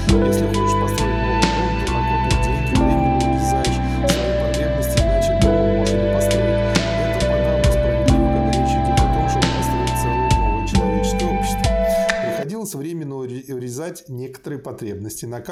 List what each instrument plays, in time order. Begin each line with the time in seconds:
Already playing: string section E4
0.07 fingered electric bass G1, tine electric piano G3 E4, string section G3 A4 B4, kick, closed hi-hat
0.13 tine electric piano A4 A#4
0.22 tine electric piano B4
0.54 soft synth lead B5, closed hi-hat
0.98 fingered electric bass A1, soft synth lead A5, closed hi-hat
1.42 snare, closed hi-hat
1.87 fingered electric bass B1, closed hi-hat
2.31 fingered electric bass B1, kick, closed hi-hat
2.73 fingered electric bass C2, string section A3 C4 D4 E4, tine electric piano A3 C4, kick, closed hi-hat
2.77 tine electric piano E4 D5, soft synth lead G5
3.20 closed hi-hat
3.65 fingered electric bass B1, closed hi-hat
4.03 soft synth lead C#5
4.09 soft synth lead D5, snare, closed hi-hat
4.54 closed hi-hat
4.97 fingered electric bass F#1, soft synth lead E5, kick, closed hi-hat
5.39 fingered electric bass G1, tine electric piano G3 E4, string section G3 A4 B4, kick, closed hi-hat
5.44 tine electric piano A4 B4, soft synth lead E5
5.81 soft synth lead C#5
5.87 soft synth lead D5, closed hi-hat
6.31 fingered electric bass A1, closed hi-hat
6.75 soft synth lead E5, snare, closed hi-hat
7.20 fingered electric bass B1, soft synth lead D5, closed hi-hat
7.64 fingered electric bass B1, kick, closed hi-hat
8.06 fingered electric bass C2, string section A3 C4 D4 E4, tine electric piano A3 C4, kick, closed hi-hat
8.10 tine electric piano E4 D5, soft synth lead G5
8.53 closed hi-hat
8.97 fingered electric bass B1, kick, closed hi-hat
9.42 soft synth lead A5, snare, closed hi-hat
9.87 closed hi-hat
10.31 fingered electric bass F#1, kick, closed hi-hat
10.73 fingered electric bass G1, tine electric piano F#3 G3, string section A3 A4 B4, soft synth lead G5, kick, closed hi-hat
10.78 tine electric piano A4 B4
11.20 closed hi-hat
11.64 soft synth lead E5, kick, closed hi-hat
12.09 finger snap, closed hi-hat